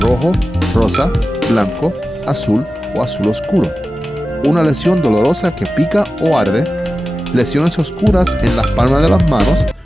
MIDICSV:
0, 0, Header, 1, 6, 480
1, 0, Start_track
1, 0, Key_signature, -3, "minor"
1, 0, Tempo, 402685
1, 19, Time_signature, 4, 2, 24, 8
1, 11578, End_track
2, 0, Start_track
2, 0, Title_t, "Soft synth lead"
2, 0, Program_c, 0, 80
2, 1221, Note_on_c, 0, 70, 83
2, 1443, Note_off_c, 0, 70, 0
2, 1459, Note_on_c, 0, 72, 94
2, 1939, Note_on_c, 0, 75, 98
2, 1957, Note_off_c, 0, 72, 0
2, 2179, Note_on_c, 0, 74, 90
2, 2197, Note_off_c, 0, 75, 0
2, 2279, Note_on_c, 0, 72, 79
2, 2296, Note_off_c, 0, 74, 0
2, 2363, Note_on_c, 0, 74, 97
2, 2381, Note_off_c, 0, 72, 0
2, 2661, Note_on_c, 0, 75, 98
2, 2679, Note_off_c, 0, 74, 0
2, 3861, Note_on_c, 0, 74, 103
2, 3878, Note_off_c, 0, 75, 0
2, 4250, Note_on_c, 0, 72, 91
2, 4268, Note_off_c, 0, 74, 0
2, 4580, Note_on_c, 0, 69, 90
2, 4598, Note_off_c, 0, 72, 0
2, 5059, Note_on_c, 0, 72, 99
2, 5077, Note_off_c, 0, 69, 0
2, 5539, Note_off_c, 0, 72, 0
2, 5782, Note_on_c, 0, 74, 109
2, 6019, Note_on_c, 0, 77, 115
2, 6037, Note_off_c, 0, 74, 0
2, 6499, Note_off_c, 0, 77, 0
2, 6739, Note_on_c, 0, 75, 108
2, 7185, Note_off_c, 0, 75, 0
2, 7460, Note_on_c, 0, 74, 94
2, 7682, Note_off_c, 0, 74, 0
2, 7699, Note_on_c, 0, 72, 100
2, 8611, Note_off_c, 0, 72, 0
2, 9863, Note_on_c, 0, 74, 89
2, 10101, Note_on_c, 0, 72, 91
2, 10119, Note_off_c, 0, 74, 0
2, 10579, Note_on_c, 0, 74, 96
2, 10597, Note_off_c, 0, 72, 0
2, 10819, Note_on_c, 0, 75, 107
2, 10836, Note_off_c, 0, 74, 0
2, 11539, Note_on_c, 0, 72, 106
2, 11557, Note_off_c, 0, 75, 0
2, 11578, Note_off_c, 0, 72, 0
2, 11578, End_track
3, 0, Start_track
3, 0, Title_t, "Synth texture"
3, 0, Program_c, 1, 99
3, 1940, Note_on_c, 1, 77, 77
3, 1941, Note_on_c, 1, 65, 74
3, 9621, Note_on_c, 1, 60, 83
3, 9621, Note_on_c, 1, 72, 80
3, 9631, Note_off_c, 1, 77, 0
3, 9632, Note_off_c, 1, 65, 0
3, 11578, Note_off_c, 1, 60, 0
3, 11578, Note_off_c, 1, 72, 0
3, 11578, End_track
4, 0, Start_track
4, 0, Title_t, "Analog synth pad"
4, 0, Program_c, 2, 89
4, 0, Note_on_c, 2, 53, 82
4, 0, Note_on_c, 2, 60, 93
4, 0, Note_on_c, 2, 63, 93
4, 343, Note_on_c, 2, 67, 99
4, 783, Note_on_c, 2, 68, 83
4, 798, Note_off_c, 2, 63, 0
4, 1938, Note_on_c, 2, 48, 77
4, 1939, Note_off_c, 2, 53, 0
4, 1941, Note_off_c, 2, 68, 0
4, 2093, Note_on_c, 2, 55, 85
4, 2719, Note_off_c, 2, 60, 0
4, 2719, Note_off_c, 2, 67, 0
4, 2825, Note_on_c, 2, 63, 80
4, 3857, Note_on_c, 2, 50, 84
4, 3858, Note_off_c, 2, 48, 0
4, 3858, Note_off_c, 2, 63, 0
4, 3860, Note_off_c, 2, 55, 0
4, 4324, Note_on_c, 2, 57, 75
4, 4428, Note_on_c, 2, 65, 81
4, 4750, Note_on_c, 2, 62, 70
4, 5778, Note_off_c, 2, 50, 0
4, 5778, Note_on_c, 2, 46, 83
4, 5779, Note_off_c, 2, 57, 0
4, 5781, Note_off_c, 2, 62, 0
4, 6241, Note_on_c, 2, 53, 96
4, 6486, Note_on_c, 2, 63, 76
4, 6559, Note_off_c, 2, 65, 0
4, 6664, Note_on_c, 2, 60, 81
4, 7698, Note_off_c, 2, 46, 0
4, 8008, Note_on_c, 2, 68, 82
4, 8208, Note_on_c, 2, 67, 72
4, 8390, Note_off_c, 2, 63, 0
4, 9618, Note_off_c, 2, 53, 0
4, 9618, Note_off_c, 2, 68, 0
4, 9620, Note_on_c, 2, 48, 93
4, 9770, Note_on_c, 2, 55, 74
4, 10281, Note_on_c, 2, 63, 84
4, 10397, Note_off_c, 2, 60, 0
4, 10399, Note_off_c, 2, 67, 0
4, 11538, Note_off_c, 2, 55, 0
4, 11538, Note_off_c, 2, 63, 0
4, 11539, Note_off_c, 2, 48, 0
4, 11539, Note_on_c, 2, 50, 93
4, 11578, Note_off_c, 2, 50, 0
4, 11578, End_track
5, 0, Start_track
5, 0, Title_t, "Detuned saw bass"
5, 0, Program_c, 3, 39
5, 408, Note_on_c, 3, 29, 83
5, 483, Note_off_c, 3, 29, 0
5, 646, Note_on_c, 3, 41, 89
5, 837, Note_off_c, 3, 41, 0
5, 887, Note_on_c, 3, 41, 95
5, 1194, Note_off_c, 3, 41, 0
5, 1219, Note_on_c, 3, 29, 91
5, 1459, Note_off_c, 3, 29, 0
5, 9619, Note_on_c, 3, 36, 99
5, 9967, Note_off_c, 3, 36, 0
5, 10007, Note_on_c, 3, 31, 85
5, 10083, Note_off_c, 3, 31, 0
5, 10246, Note_on_c, 3, 31, 94
5, 10436, Note_off_c, 3, 31, 0
5, 10487, Note_on_c, 3, 31, 95
5, 10794, Note_off_c, 3, 31, 0
5, 10819, Note_on_c, 3, 41, 90
5, 10942, Note_off_c, 3, 41, 0
5, 11207, Note_on_c, 3, 31, 91
5, 11514, Note_off_c, 3, 31, 0
5, 11578, End_track
6, 0, Start_track
6, 0, Title_t, "Drums"
6, 16, Note_on_c, 9, 42, 90
6, 16, Note_on_c, 9, 76, 55
6, 19, Note_on_c, 9, 36, 49
6, 56, Note_off_c, 9, 36, 0
6, 56, Note_on_c, 9, 36, 63
6, 93, Note_off_c, 9, 36, 0
6, 93, Note_on_c, 9, 36, 76
6, 131, Note_off_c, 9, 36, 0
6, 131, Note_on_c, 9, 36, 92
6, 135, Note_off_c, 9, 42, 0
6, 135, Note_off_c, 9, 76, 0
6, 250, Note_off_c, 9, 36, 0
6, 257, Note_on_c, 9, 42, 68
6, 376, Note_off_c, 9, 42, 0
6, 406, Note_on_c, 9, 42, 40
6, 408, Note_on_c, 9, 36, 99
6, 497, Note_off_c, 9, 42, 0
6, 497, Note_on_c, 9, 42, 90
6, 527, Note_off_c, 9, 36, 0
6, 617, Note_off_c, 9, 42, 0
6, 645, Note_on_c, 9, 42, 39
6, 737, Note_off_c, 9, 42, 0
6, 737, Note_on_c, 9, 38, 113
6, 737, Note_on_c, 9, 42, 64
6, 856, Note_off_c, 9, 38, 0
6, 856, Note_off_c, 9, 42, 0
6, 886, Note_on_c, 9, 42, 38
6, 888, Note_on_c, 9, 36, 97
6, 932, Note_off_c, 9, 42, 0
6, 932, Note_on_c, 9, 42, 32
6, 977, Note_off_c, 9, 42, 0
6, 977, Note_on_c, 9, 42, 88
6, 1007, Note_off_c, 9, 36, 0
6, 1051, Note_off_c, 9, 42, 0
6, 1051, Note_on_c, 9, 42, 72
6, 1126, Note_off_c, 9, 42, 0
6, 1126, Note_on_c, 9, 42, 59
6, 1126, Note_on_c, 9, 76, 61
6, 1149, Note_off_c, 9, 76, 0
6, 1149, Note_on_c, 9, 76, 50
6, 1171, Note_off_c, 9, 42, 0
6, 1171, Note_off_c, 9, 76, 0
6, 1171, Note_on_c, 9, 42, 48
6, 1171, Note_on_c, 9, 76, 42
6, 1195, Note_off_c, 9, 76, 0
6, 1195, Note_on_c, 9, 76, 33
6, 1217, Note_off_c, 9, 42, 0
6, 1217, Note_on_c, 9, 42, 37
6, 1314, Note_off_c, 9, 76, 0
6, 1336, Note_off_c, 9, 42, 0
6, 1367, Note_on_c, 9, 42, 40
6, 1368, Note_on_c, 9, 36, 110
6, 1456, Note_off_c, 9, 42, 0
6, 1456, Note_on_c, 9, 42, 94
6, 1487, Note_off_c, 9, 36, 0
6, 1575, Note_off_c, 9, 42, 0
6, 1605, Note_on_c, 9, 42, 36
6, 1697, Note_off_c, 9, 42, 0
6, 1697, Note_on_c, 9, 38, 111
6, 1697, Note_on_c, 9, 42, 51
6, 1746, Note_off_c, 9, 42, 0
6, 1746, Note_on_c, 9, 42, 41
6, 1770, Note_off_c, 9, 42, 0
6, 1770, Note_on_c, 9, 42, 28
6, 1776, Note_off_c, 9, 42, 0
6, 1776, Note_on_c, 9, 42, 35
6, 1808, Note_off_c, 9, 42, 0
6, 1808, Note_on_c, 9, 42, 36
6, 1816, Note_off_c, 9, 38, 0
6, 1847, Note_off_c, 9, 42, 0
6, 1847, Note_on_c, 9, 42, 45
6, 1869, Note_off_c, 9, 42, 0
6, 1869, Note_on_c, 9, 42, 53
6, 1891, Note_off_c, 9, 42, 0
6, 1891, Note_on_c, 9, 42, 38
6, 1914, Note_off_c, 9, 42, 0
6, 1914, Note_on_c, 9, 42, 43
6, 1937, Note_off_c, 9, 42, 0
6, 1937, Note_on_c, 9, 42, 83
6, 1973, Note_off_c, 9, 42, 0
6, 1973, Note_on_c, 9, 42, 46
6, 2012, Note_off_c, 9, 42, 0
6, 2012, Note_on_c, 9, 42, 52
6, 2050, Note_off_c, 9, 42, 0
6, 2050, Note_on_c, 9, 42, 56
6, 2086, Note_off_c, 9, 42, 0
6, 2086, Note_on_c, 9, 42, 61
6, 2109, Note_off_c, 9, 42, 0
6, 2109, Note_on_c, 9, 42, 63
6, 2176, Note_off_c, 9, 42, 0
6, 2176, Note_on_c, 9, 42, 60
6, 2296, Note_off_c, 9, 42, 0
6, 2325, Note_on_c, 9, 42, 35
6, 2415, Note_off_c, 9, 42, 0
6, 2415, Note_on_c, 9, 42, 82
6, 2535, Note_off_c, 9, 42, 0
6, 2565, Note_on_c, 9, 42, 37
6, 2656, Note_off_c, 9, 42, 0
6, 2656, Note_on_c, 9, 42, 59
6, 2776, Note_off_c, 9, 42, 0
6, 2806, Note_on_c, 9, 42, 37
6, 2897, Note_off_c, 9, 42, 0
6, 2897, Note_on_c, 9, 42, 84
6, 3016, Note_off_c, 9, 42, 0
6, 3044, Note_on_c, 9, 42, 37
6, 3164, Note_off_c, 9, 42, 0
6, 3284, Note_on_c, 9, 42, 35
6, 3375, Note_off_c, 9, 42, 0
6, 3375, Note_on_c, 9, 42, 83
6, 3494, Note_off_c, 9, 42, 0
6, 3524, Note_on_c, 9, 42, 35
6, 3616, Note_off_c, 9, 42, 0
6, 3616, Note_on_c, 9, 42, 59
6, 3735, Note_off_c, 9, 42, 0
6, 3765, Note_on_c, 9, 42, 38
6, 3857, Note_off_c, 9, 42, 0
6, 3857, Note_on_c, 9, 42, 87
6, 3976, Note_off_c, 9, 42, 0
6, 4006, Note_on_c, 9, 42, 34
6, 4097, Note_off_c, 9, 42, 0
6, 4097, Note_on_c, 9, 42, 59
6, 4217, Note_off_c, 9, 42, 0
6, 4247, Note_on_c, 9, 42, 38
6, 4337, Note_off_c, 9, 42, 0
6, 4337, Note_on_c, 9, 42, 84
6, 4457, Note_off_c, 9, 42, 0
6, 4485, Note_on_c, 9, 42, 37
6, 4577, Note_off_c, 9, 42, 0
6, 4577, Note_on_c, 9, 42, 62
6, 4696, Note_off_c, 9, 42, 0
6, 4726, Note_on_c, 9, 42, 17
6, 4786, Note_off_c, 9, 42, 0
6, 4786, Note_on_c, 9, 42, 22
6, 4816, Note_off_c, 9, 42, 0
6, 4816, Note_on_c, 9, 42, 86
6, 4867, Note_off_c, 9, 42, 0
6, 4867, Note_on_c, 9, 42, 30
6, 4967, Note_off_c, 9, 42, 0
6, 4967, Note_on_c, 9, 42, 38
6, 5086, Note_off_c, 9, 42, 0
6, 5298, Note_on_c, 9, 42, 86
6, 5418, Note_off_c, 9, 42, 0
6, 5446, Note_on_c, 9, 42, 36
6, 5538, Note_off_c, 9, 42, 0
6, 5538, Note_on_c, 9, 42, 59
6, 5657, Note_off_c, 9, 42, 0
6, 5687, Note_on_c, 9, 42, 38
6, 5778, Note_off_c, 9, 42, 0
6, 5778, Note_on_c, 9, 42, 88
6, 5897, Note_off_c, 9, 42, 0
6, 5927, Note_on_c, 9, 42, 35
6, 6017, Note_off_c, 9, 42, 0
6, 6017, Note_on_c, 9, 42, 61
6, 6136, Note_off_c, 9, 42, 0
6, 6165, Note_on_c, 9, 42, 36
6, 6257, Note_off_c, 9, 42, 0
6, 6257, Note_on_c, 9, 42, 85
6, 6376, Note_off_c, 9, 42, 0
6, 6407, Note_on_c, 9, 42, 37
6, 6497, Note_off_c, 9, 42, 0
6, 6497, Note_on_c, 9, 42, 60
6, 6617, Note_off_c, 9, 42, 0
6, 6647, Note_on_c, 9, 42, 37
6, 6738, Note_off_c, 9, 42, 0
6, 6738, Note_on_c, 9, 42, 84
6, 6857, Note_off_c, 9, 42, 0
6, 6933, Note_on_c, 9, 42, 36
6, 7052, Note_off_c, 9, 42, 0
6, 7128, Note_on_c, 9, 42, 37
6, 7217, Note_off_c, 9, 42, 0
6, 7217, Note_on_c, 9, 42, 84
6, 7336, Note_off_c, 9, 42, 0
6, 7367, Note_on_c, 9, 42, 36
6, 7458, Note_off_c, 9, 42, 0
6, 7458, Note_on_c, 9, 42, 57
6, 7538, Note_off_c, 9, 42, 0
6, 7538, Note_on_c, 9, 42, 49
6, 7607, Note_off_c, 9, 42, 0
6, 7607, Note_on_c, 9, 42, 36
6, 7618, Note_off_c, 9, 42, 0
6, 7618, Note_on_c, 9, 42, 40
6, 7696, Note_off_c, 9, 42, 0
6, 7696, Note_on_c, 9, 42, 83
6, 7816, Note_off_c, 9, 42, 0
6, 7936, Note_on_c, 9, 42, 58
6, 8056, Note_off_c, 9, 42, 0
6, 8085, Note_on_c, 9, 42, 37
6, 8176, Note_off_c, 9, 42, 0
6, 8176, Note_on_c, 9, 42, 83
6, 8295, Note_off_c, 9, 42, 0
6, 8326, Note_on_c, 9, 42, 35
6, 8418, Note_off_c, 9, 42, 0
6, 8418, Note_on_c, 9, 42, 58
6, 8537, Note_off_c, 9, 42, 0
6, 8567, Note_on_c, 9, 42, 36
6, 8658, Note_off_c, 9, 42, 0
6, 8658, Note_on_c, 9, 42, 85
6, 8777, Note_off_c, 9, 42, 0
6, 8807, Note_on_c, 9, 42, 37
6, 8926, Note_off_c, 9, 42, 0
6, 9047, Note_on_c, 9, 42, 35
6, 9070, Note_off_c, 9, 42, 0
6, 9070, Note_on_c, 9, 42, 29
6, 9092, Note_off_c, 9, 42, 0
6, 9092, Note_on_c, 9, 42, 23
6, 9115, Note_off_c, 9, 42, 0
6, 9115, Note_on_c, 9, 42, 18
6, 9138, Note_off_c, 9, 42, 0
6, 9138, Note_on_c, 9, 42, 87
6, 9175, Note_off_c, 9, 42, 0
6, 9175, Note_on_c, 9, 42, 13
6, 9213, Note_off_c, 9, 42, 0
6, 9213, Note_on_c, 9, 42, 10
6, 9250, Note_off_c, 9, 42, 0
6, 9250, Note_on_c, 9, 42, 8
6, 9287, Note_off_c, 9, 42, 0
6, 9287, Note_on_c, 9, 42, 33
6, 9310, Note_off_c, 9, 42, 0
6, 9310, Note_on_c, 9, 42, 27
6, 9333, Note_off_c, 9, 42, 0
6, 9333, Note_on_c, 9, 42, 22
6, 9355, Note_off_c, 9, 42, 0
6, 9355, Note_on_c, 9, 42, 18
6, 9377, Note_off_c, 9, 42, 0
6, 9377, Note_on_c, 9, 42, 15
6, 9413, Note_off_c, 9, 42, 0
6, 9413, Note_on_c, 9, 42, 12
6, 9451, Note_off_c, 9, 42, 0
6, 9451, Note_on_c, 9, 42, 10
6, 9490, Note_off_c, 9, 42, 0
6, 9490, Note_on_c, 9, 42, 8
6, 9526, Note_off_c, 9, 42, 0
6, 9526, Note_on_c, 9, 42, 36
6, 9616, Note_off_c, 9, 42, 0
6, 9616, Note_on_c, 9, 42, 70
6, 9619, Note_on_c, 9, 36, 105
6, 9736, Note_off_c, 9, 42, 0
6, 9738, Note_off_c, 9, 36, 0
6, 9856, Note_on_c, 9, 42, 93
6, 9856, Note_on_c, 9, 76, 79
6, 9976, Note_off_c, 9, 42, 0
6, 9976, Note_off_c, 9, 76, 0
6, 10005, Note_on_c, 9, 42, 41
6, 10097, Note_off_c, 9, 42, 0
6, 10097, Note_on_c, 9, 38, 120
6, 10097, Note_on_c, 9, 42, 66
6, 10098, Note_on_c, 9, 36, 110
6, 10134, Note_off_c, 9, 42, 0
6, 10134, Note_on_c, 9, 42, 54
6, 10172, Note_off_c, 9, 42, 0
6, 10172, Note_on_c, 9, 42, 41
6, 10211, Note_off_c, 9, 42, 0
6, 10211, Note_on_c, 9, 42, 36
6, 10216, Note_off_c, 9, 38, 0
6, 10218, Note_off_c, 9, 36, 0
6, 10248, Note_off_c, 9, 42, 0
6, 10248, Note_on_c, 9, 42, 41
6, 10271, Note_off_c, 9, 42, 0
6, 10271, Note_on_c, 9, 42, 24
6, 10293, Note_off_c, 9, 42, 0
6, 10293, Note_on_c, 9, 42, 20
6, 10293, Note_on_c, 9, 76, 81
6, 10316, Note_off_c, 9, 42, 0
6, 10316, Note_on_c, 9, 42, 16
6, 10338, Note_off_c, 9, 42, 0
6, 10338, Note_on_c, 9, 42, 93
6, 10413, Note_off_c, 9, 76, 0
6, 10458, Note_off_c, 9, 42, 0
6, 10486, Note_on_c, 9, 42, 41
6, 10487, Note_on_c, 9, 36, 105
6, 10578, Note_off_c, 9, 42, 0
6, 10578, Note_on_c, 9, 42, 72
6, 10607, Note_off_c, 9, 36, 0
6, 10697, Note_off_c, 9, 42, 0
6, 10726, Note_on_c, 9, 42, 40
6, 10816, Note_off_c, 9, 42, 0
6, 10816, Note_on_c, 9, 42, 93
6, 10935, Note_off_c, 9, 42, 0
6, 10966, Note_on_c, 9, 42, 41
6, 10967, Note_on_c, 9, 36, 101
6, 11058, Note_off_c, 9, 42, 0
6, 11058, Note_on_c, 9, 42, 67
6, 11086, Note_off_c, 9, 36, 0
6, 11177, Note_off_c, 9, 42, 0
6, 11206, Note_on_c, 9, 38, 115
6, 11206, Note_on_c, 9, 42, 39
6, 11297, Note_off_c, 9, 42, 0
6, 11297, Note_on_c, 9, 42, 95
6, 11325, Note_off_c, 9, 38, 0
6, 11416, Note_off_c, 9, 42, 0
6, 11447, Note_on_c, 9, 36, 116
6, 11447, Note_on_c, 9, 42, 42
6, 11538, Note_off_c, 9, 42, 0
6, 11538, Note_on_c, 9, 42, 72
6, 11566, Note_off_c, 9, 36, 0
6, 11578, Note_off_c, 9, 42, 0
6, 11578, End_track
0, 0, End_of_file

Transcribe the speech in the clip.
rojo, rosa, blanco, azul o azul oscuro, una lesión dolorosa que pica o arde, lesiones oscuras en las palmas de las manos,